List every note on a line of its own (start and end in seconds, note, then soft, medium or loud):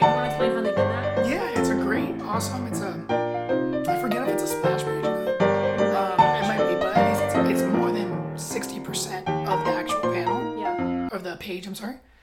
0.01 0.34 D2 medium
0.01 0.34 D3 medium
0.01 0.25 D5 medium
0.01 0.24 F#5 medium
0.01 0.26 A5 loud
0.26 0.40 F#5 medium
0.40 0.61 F#3 soft
0.40 0.61 A3 soft
0.40 0.61 C4 medium
0.40 0.63 F#4 medium
0.40 0.63 A4 medium
0.40 0.64 C5 medium
0.65 0.79 D5 medium
0.76 1.10 G1 medium
0.76 1.10 G2 medium
0.76 1.02 C5 loud
1.03 1.17 D5 medium
1.17 1.38 D3 soft
1.17 1.38 G3 soft
1.17 1.38 A#3 soft
1.17 1.41 C5 loud
1.40 1.55 A#4 medium
1.55 1.88 F1 medium
1.55 1.88 F2 medium
1.55 2.92 C4 medium
1.55 2.92 F4 medium
1.55 2.95 A4 medium
1.94 2.23 A1 medium
1.94 2.23 A2 medium
2.32 2.62 G1 medium
2.32 2.61 G2 medium
2.71 3.00 A1 medium
2.71 3.01 A2 soft
3.09 3.40 A#2 medium
3.09 3.41 D4 medium
3.09 3.32 A#4 medium
3.09 3.33 D5 medium
3.09 3.34 G5 loud
3.34 3.48 F5 medium
3.49 3.80 C3 medium
3.49 3.81 D#4 medium
3.49 3.72 F4 medium
3.49 3.73 C5 medium
3.73 3.87 D5 medium
3.87 4.18 D3 medium
3.87 4.19 F4 medium
3.87 4.12 F5 loud
4.11 4.26 D#5 medium
4.25 4.56 D#3 medium
4.25 4.49 F4 medium
4.25 4.58 G4 medium
4.25 4.48 A#4 medium
4.25 4.49 D5 medium
4.50 4.64 A#4 medium
4.64 4.97 D2 medium
4.64 4.97 D3 medium
4.64 4.87 F#4 medium
4.64 4.85 A4 medium
4.64 4.88 C5 loud
4.87 5.02 A4 medium
5.02 5.24 F#3 soft
5.02 5.24 A3 soft
5.02 5.25 D4 medium
5.02 5.26 F#4 medium
5.02 5.26 A4 medium
5.02 5.27 D5 medium
5.27 5.41 C5 medium
5.40 5.73 G1 medium
5.40 5.73 G2 medium
5.40 5.63 G4 medium
5.40 5.64 A#4 medium
5.40 5.65 D5 loud
5.63 5.79 C5 medium
5.78 6.00 G3 medium
5.78 6.01 A#3 soft
5.78 6.01 D4 medium
5.78 6.16 G4 medium
5.78 6.16 A#4 medium
5.78 6.18 D5 loud
6.18 6.52 D2 medium
6.18 6.51 D3 medium
6.18 6.42 D5 medium
6.18 6.42 F#5 loud
6.18 6.43 A5 loud
6.42 6.57 G5 loud
6.58 6.79 F#3 medium
6.58 6.79 C4 medium
6.58 6.80 D4 soft
6.58 6.81 F#4 medium
6.58 6.81 A4 medium
6.58 6.82 D5 loud
6.81 6.96 D#5 loud
6.95 7.29 G1 medium
6.95 7.29 G2 loud
6.95 7.17 G3 soft
6.95 7.17 A#3 medium
6.95 7.18 D4 medium
6.95 7.19 A#4 medium
6.95 7.17 D5 medium
6.95 7.20 F5 loud
7.18 7.34 D5 medium
7.34 7.68 F1 medium
7.34 7.67 F2 medium
7.34 7.56 A3 soft
7.34 7.56 C4 soft
7.34 7.57 F4 soft
7.34 7.58 A4 medium
7.34 7.56 C5 medium
7.34 7.59 D#5 medium
7.58 7.73 C5 medium
7.74 8.04 A#1 medium
7.74 8.04 A#2 medium
7.74 9.10 D4 medium
7.74 9.10 F4 medium
7.74 9.13 A#4 medium
8.11 8.40 D#1 medium
8.11 8.40 D#2 medium
8.50 8.79 C2 medium
8.88 9.17 D1 medium
8.88 9.17 D2 soft
9.26 9.60 D#2 medium
9.26 9.50 G4 medium
9.26 9.51 G5 medium
9.51 9.65 A#4 medium
9.51 9.66 A#5 medium
9.65 9.87 A#3 soft
9.65 9.87 D#4 soft
9.65 9.89 C5 medium
9.65 9.90 C6 medium
9.89 10.04 D5 medium
9.89 10.04 D6 loud
10.03 10.36 A#2 medium
10.03 10.27 C5 medium
10.03 10.28 C6 loud
10.27 10.64 A#4 medium
10.27 10.66 A#5 medium
10.40 10.62 A#3 soft
10.40 10.62 D#4 soft
10.65 11.09 F4 medium
10.65 11.09 F5 medium
10.78 11.09 F2 medium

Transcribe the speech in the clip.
Do you want to explain how they did that? Yeah, it's a great, awesome. It's a, I forget if it's a splash page or not. It might be. Um, I'm it not might be, but at least it's it's more than sixty percent of the actual panel. Yeah. Of the page, I'm sorry,